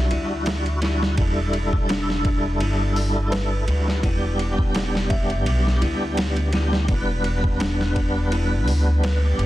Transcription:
Already playing: G3 D4 E4 F#4
0.11 D2 E4, ride
0.46 snare, ride
0.66 ride
0.81 G3 D4 E4 F#4, snare, ride
1.02 snare
1.15 E1 G3 D4, kick, ride
1.20 E4 A4
1.53 ride
1.73 kick
1.89 D4, snare, ride
2.10 snare
2.25 kick, ride
2.60 G1 E4, ride
2.96 open hi-hat
3.32 B4, snare, ride
3.67 D2 G3 D4 E4 F#4, ride
3.88 snare
4.00 E1 G3 B3 E4, kick, ride
4.05 D4 G4
4.39 ride
4.58 kick
4.75 snare, ride
4.95 snare
5.10 E5, kick, ride
5.30 ride
5.46 B1, ride
5.67 snare
5.82 D2 E4, ride
6.17 snare, ride
6.36 ride
6.53 G3 B3 D4 E4 G4, snare, ride
6.73 snare
6.86 E1 G3 B3, kick, ride
6.91 D4 B4
7.24 ride
7.44 kick
7.60 D4, snare, ride
7.81 snare
7.96 kick, ride
8.32 E4, ride
8.67 D2, open hi-hat
9.03 B4, snare, ride
9.22 G3 B3 D4 G4
9.38 G1, ride

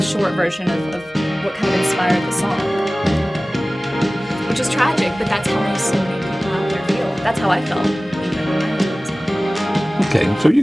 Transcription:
Already playing: G#3 C4 D#4 G#4 C5 D#5 D#6
0.00 D#2 G#3 C4 D#4 C5, snare
0.19 D#2 G#3 C4 D#4 C5, kick, snare
0.67 D#2 D#3 G3 C#4 D#4 A#4 G5 C#6, kick, snare
1.15 D#2 G3 C#4 D#4 A#4, kick, snare, crash
1.63 C2 C3 G3 A#3 C4 D#4 G4 A#4 D#5 G5 C6, kick, crash
1.92 A#1 A#3 A#4, ride
2.01 G3 A#3 C4 D#4 A#4
2.09 C2 A#3 D#4 G4 A#4, kick, snare, ride
2.39 G3 A#3 C4 D#4 A#4, kick, ride
2.49 snare
2.57 G#1 G#2 G3 G#3 C#4 G4 C#5 F5 C#6, kick, ride
2.72 G#3 C#4 F4
2.87 G#3 G#4, ride
3.05 D#2 G3 G#3 C#4 D#4 G4, snare, ride
3.12 F4
3.34 B1 F3 G#3 A#3 F4, kick, ride
3.53 C2 C3 G#3 C4 D#4 F4 A#4 G#5 C6, kick, ride
3.83 C#2, ride
3.92 G#3 C4 D#4 F4 A#4
4.01 C2, kick, snare, ride
4.30 A#1 G#3 C4 D#4 F4 A#4, kick, ride
4.41 snare
4.50 C2, kick, ride
4.64 G#3 C4 D#4 F4 C5
4.78 F5 A#5, ride
4.98 G#1 D#5 G#5, snare, ride
5.26 C2 C5 F5, kick, ride
5.45 C#2 C#3 G3 C4 C#4 D#4 F4 G4 C5 G5 D#6, kick, ride
5.74 C2, snare, ride
5.80 A#3 A#4
5.84 G3 C#4 D#4 F4 G#4
5.93 C#2 A#3 D#4 F4 A#4, kick, snare, ride
6.22 G3 C#4 D#4 F4 G4, kick, ride
6.32 snare
6.41 D#2 D#3 G3 A#3 C#4 G4 C#5, kick, ride
6.55 G#3 C#4 D#4 F4 A#4
6.70 F2 G#3 G#4, ride
6.89 C#2 G3 G#3 C#4 D#4 F4 G4 A#4, snare, ride
7.17 D2 F3 G#3 C4 F4, kick, ride
7.36 D#2 D#3 C4 D#4 G#4 C5 D#5, kick, ride
7.66 G2, snare, ride
7.74 C4 D#4 G#4
7.84 F2, kick, snare, ride
8.13 C4 D#4 A#4, kick, ride
8.23 snare
8.32 D#2 D#3 A#4 D#5 G5 C#6, kick, ride
8.46 A#3 C#4 D#4 G4 C#5
8.60 ride
8.79 C2 A#3 C#4 D#4 F#4 C#5, snare, ride
8.86 G4
9.09 E2, kick, ride
9.28 F2 G3 G#3 C4 D#4 F4 G4 C5 F5 D#6, kick, ride
9.56 G2 G#3 C4 D#4 G#4, snare, clap, ride
9.66 G#3 D#4 F4 G4 A#4
9.75 D#2, kick, snare, ride
10.03 C#2 G#3 D#4 F4 G4 D#5, kick, clap, ride
10.22 C2 C4 D#4 G#4 C5, kick, ride
10.38 G#3 D#4 F4 G4 D#5

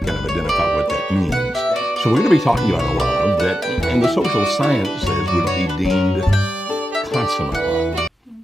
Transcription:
0.02 G1 G3
0.07 B4
0.28 C#5
0.44 G4 A4 B4
0.48 G4 D5
0.87 G4 A4 B4 C#5
1.29 B1 B3 B4 F#5
1.55 G4 E5
1.70 F#4 B4 D5
1.74 F#4 D5
1.96 F#4 D5
2.13 D4 F#4 B4 C#5
2.53 B1 B3
2.57 D4 B4
2.79 E4 C#5
2.94 G4 A4 B4
2.99 G4 D5
3.37 G4 A4 B4 F#5
3.61 B4 G5
3.78 E2 E3
3.82 B4 F#5
4.01 G4 E5
4.20 G3 E4 F#4
4.25 D5
4.61 E4 F#4 G4 C#5
4.85 D4 B4
5.01 F#2 F#3 F#4
5.06 C#5
5.26 F#4 D5
5.43 D4 F#4 B4 C#5
5.67 D4 B4
5.85 F#2 F#3 C#4
5.90 A#4
6.19 C#5 A5
6.27 G2 G3 D5
6.33 G5
6.69 D4 G4 A4
6.92 G4 E5
7.11 D4 G4 A4 D5
7.52 E2 E3 B4 F#5
7.92 E4 F#4 G4
7.97 D5

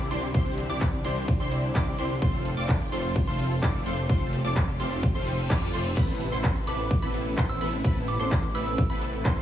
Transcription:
Already playing: D3 E3 G3 C4 E4
0.11 C2 C4 D4 E4 G4 C5 C6, open hi-hat, ride
0.23 closed hi-hat
0.34 C2 C4 D4 E4 G4 C5 C6, kick, closed hi-hat
0.46 closed hi-hat
0.58 open hi-hat, ride
0.69 C2 C4 D4 E4 G4 D5 D6, closed hi-hat
0.81 kick, clap, closed hi-hat
0.93 closed hi-hat
1.05 C2 C4 D4 E4 G4 C5 C6, open hi-hat, ride
1.16 closed hi-hat
1.28 kick, closed hi-hat
1.40 C2 C4 D4 E4 G4 C5 C6, closed hi-hat
1.52 open hi-hat, ride
1.63 closed hi-hat
1.75 C2 C4 D4 E4 G4 D5 D6, kick, clap, closed hi-hat
1.87 closed hi-hat
1.98 C2 C4 D4 E4 G4 C5 C6, open hi-hat, ride
2.10 closed hi-hat
2.22 F1 A2 C3 F3 A3 C4 F4 A4 C5 C6, kick, closed hi-hat
2.34 closed hi-hat
2.45 open hi-hat, ride
2.57 F1 A3 C4 F4 A4 D5 D6, closed hi-hat
2.69 kick, clap, closed hi-hat
2.81 closed hi-hat
2.92 F1 A3 C4 F4 A4 C5 C6, open hi-hat, ride
3.04 closed hi-hat
3.16 kick, closed hi-hat
3.27 F1 A3 C4 F4 A4 C5 C6, closed hi-hat
3.39 open hi-hat, ride
3.51 closed hi-hat
3.62 F1 A3 C4 F4 A4 D5 D6, kick, clap, closed hi-hat
3.74 closed hi-hat
3.86 F1 A3 C4 F4 A4 C5 C6, open hi-hat, ride
3.98 closed hi-hat
4.09 F1 A3 C4 F4 G4 A4 C5 C6, kick, closed hi-hat
4.21 closed hi-hat
4.33 open hi-hat, ride
4.45 F1 A3 C4 F4 A4 D5 D6, closed hi-hat
4.56 kick, clap, closed hi-hat
4.68 closed hi-hat
4.80 F1 A3 C4 F4 A4 C5 C6, open hi-hat, ride
4.92 closed hi-hat
5.03 kick, closed hi-hat, reverse cymbal
5.15 F1 A3 C4 F4 A4 C5 C6, closed hi-hat
5.27 open hi-hat, ride
5.38 closed hi-hat
5.50 F2 A3 C4 F4 A4 D5 D6, kick, clap, closed hi-hat
5.62 closed hi-hat
5.74 F1 A3 C4 F4 A4 C5 C6, open hi-hat, ride
5.85 closed hi-hat
5.97 A1 E3 A3 B3 C4 E4 A4 B4 B5, kick, closed hi-hat, crash
6.09 closed hi-hat
6.21 open hi-hat, ride
6.32 A1 B3 C4 E4 A4 C5 C6, closed hi-hat
6.44 kick, clap, closed hi-hat
6.56 closed hi-hat
6.67 A1 B3 C4 E4 A4 B4 B5 D6, open hi-hat, ride
6.79 closed hi-hat
6.91 kick, closed hi-hat
7.02 A1 B3 C4 E4 A4 B4 B5, closed hi-hat
7.14 open hi-hat, ride
7.26 closed hi-hat
7.38 A1 B3 C4 E4 A4 C5 C6, kick, clap, closed hi-hat
7.49 E6, closed hi-hat
7.61 A1 B3 C4 E4 A4 B4 B5, open hi-hat, ride
7.73 closed hi-hat
7.84 A1 B3 C4 E4 A4 B4 B5, kick, closed hi-hat
7.96 closed hi-hat
8.08 D6, open hi-hat, ride
8.20 A1 B3 C4 E4 A4 C5 C6 D6, closed hi-hat
8.31 kick, clap, closed hi-hat
8.43 closed hi-hat
8.55 A1 B3 C4 E4 A4 B4 B5 E6, open hi-hat, ride
8.66 E6, closed hi-hat
8.78 kick, closed hi-hat
8.90 A1 B3 C4 E4 A4 B4 B5, closed hi-hat
9.02 open hi-hat, ride
9.13 closed hi-hat
9.25 A1 B3 C4 E4 A4 C5 C6, kick, clap, closed hi-hat
9.37 closed hi-hat

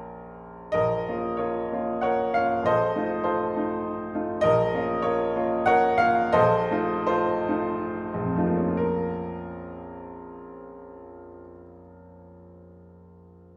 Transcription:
Already playing: A#1 A#3 C#4 F4 A#4
0.72 A#1 A#4 D#5
1.09 A#3 C#4 F4
1.37 F4 A#4 C#5
1.72 A#3 C#4 F4
2.01 A#4 C#5 F#5
2.34 A#3 C#4 F4 F5
2.63 A#1 A4 C5 D#5
2.95 A3 D#4 F4
3.24 F4 A4 C5
3.56 A3 D#4 F4
4.15 A3 D#4 F4
4.41 A#1 A#4 D#5
4.74 A#3 C#4 F4
5.02 F4 A#4 C#5
5.36 A#3 C#4 F4
5.66 A#4 C#5 F#5
5.98 A#3 C#4 F4 F5
6.33 A#1 A4 C5 D#5
6.71 A3 D#4 F4
7.07 F4 A4 C5
7.48 A3 D#4 F4
8.14 A#1
8.25 F2
8.35 F3 A3 D#4 F4
8.46 A#3
8.57 C#4
8.68 F4
8.77 A#4

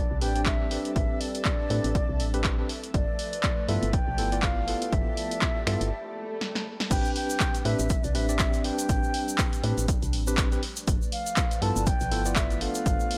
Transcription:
Already playing: G3 C4 D4 G4 A4 B4 D5 E5 A5
0.11 C2
0.21 A1 C4 D4 G4 B4 G5, open hi-hat
0.35 C4 D4 G4 D5, closed hi-hat
0.46 E5, kick, clap, closed hi-hat
0.70 C4 D4 G4 B4, open hi-hat
0.85 closed hi-hat
0.96 A1 E5, kick, closed hi-hat
1.21 D5, open hi-hat
1.35 closed hi-hat
1.45 kick, clap, closed hi-hat
1.70 A2 C4 D4 G4 B4, open hi-hat
1.84 A1, closed hi-hat
1.95 kick, closed hi-hat
2.09 C2
2.20 A1, open hi-hat
2.34 C4 D4 G4 B4, closed hi-hat
2.44 kick, clap, closed hi-hat
2.58 C4 D4 G4 B4
2.69 F3 A3 G4 B4 D5, open hi-hat
2.83 closed hi-hat
2.94 G1 D5 A5, kick, closed hi-hat
3.18 D5, open hi-hat
3.33 closed hi-hat
3.43 kick, clap, closed hi-hat
3.68 G2 B3 E4 F4 A4 E5, open hi-hat
3.83 G1, closed hi-hat
3.93 G5, kick, closed hi-hat
4.07 B1
4.18 G1 B3 E4 F4 A4, open hi-hat
4.32 B3 E4 F4 D5, closed hi-hat
4.38 B5
4.42 F5, kick, clap, closed hi-hat
4.67 B3 E4 F4 A4, open hi-hat
4.82 closed hi-hat
4.92 G1 E5, kick, closed hi-hat
5.17 open hi-hat
5.31 closed hi-hat
5.42 kick, clap, closed hi-hat
5.67 G2 B3 E4 F4 A4, finger snap, open hi-hat
5.81 G1, closed hi-hat
5.92 swell
6.41 snare
6.55 snare
6.80 snare
6.90 A1 G3 C4 D4 G4 B4 G5, kick, closed hi-hat, crash, shaker
7.05 shaker
7.16 G5, open hi-hat
7.30 closed hi-hat, shaker
7.40 kick, clap, closed hi-hat, shaker
7.55 closed hi-hat, shaker
7.65 A2 C4 D4 G4 B4 E5, open hi-hat
7.79 A1, closed hi-hat, shaker
7.90 kick, closed hi-hat, shaker
8.04 C2 D5, closed hi-hat, shaker
8.15 A1 C4 D4 G4 B4 E5, open hi-hat
8.29 C4 D4 G4 D5, closed hi-hat, shaker
8.39 kick, clap, closed hi-hat, shaker
8.53 closed hi-hat, shaker
8.64 C4 D4 G4 B4 G5, open hi-hat
8.78 closed hi-hat, shaker
8.89 A1, kick, closed hi-hat, shaker
9.04 shaker
9.14 open hi-hat
9.28 closed hi-hat, shaker
9.38 kick, clap, closed hi-hat, shaker
9.53 closed hi-hat, shaker
9.63 A2 C4 D4 G4 B4, open hi-hat
9.78 A1, closed hi-hat, shaker
9.88 kick, closed hi-hat, shaker
10.02 C2, closed hi-hat, shaker
10.13 A1, open hi-hat
10.27 C4 D4 G4 B4, closed hi-hat, shaker
10.37 kick, clap, closed hi-hat, shaker
10.52 C4 D4 G4 B4, closed hi-hat, shaker
10.63 F3 A3 B4 D5, open hi-hat
10.76 closed hi-hat, shaker
10.88 G1, kick, closed hi-hat, shaker
11.02 shaker
11.12 F5, open hi-hat
11.26 closed hi-hat, shaker
11.37 kick, clap, closed hi-hat, shaker
11.51 closed hi-hat, shaker
11.62 G2 B3 E4 F4 A4 A5, open hi-hat
11.76 G1, closed hi-hat, shaker
11.86 G5, kick, closed hi-hat, shaker
12.00 B1, closed hi-hat, shaker
12.11 G1 B3 E4 F4 A4, open hi-hat
12.25 B3 E4 F4 D5, closed hi-hat, shaker
12.36 E5, kick, clap, closed hi-hat, shaker
12.50 closed hi-hat, shaker
12.61 B3 D4 F4 A4 F5, open hi-hat
12.75 closed hi-hat, shaker
12.86 G1, kick, closed hi-hat, shaker
13.00 shaker
13.11 open hi-hat

